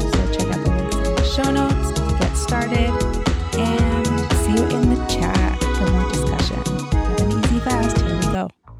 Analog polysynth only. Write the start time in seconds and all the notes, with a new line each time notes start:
Already playing: G#4
0.14 D#4 A#4
0.66 G#4 C#5
2.75 G#4 B4
3.53 F#4 A#4
3.79 G#4 B4
4.31 E4 G#4
4.83 D#4 F#4
5.35 D#4 F#4
5.61 G#4 B4
6.92 D#4 G#4
7.70 E4 G#4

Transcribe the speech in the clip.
So check out the links in the show notes to get started and see you in the chat for more discussion. Have an easy fast. Here we go.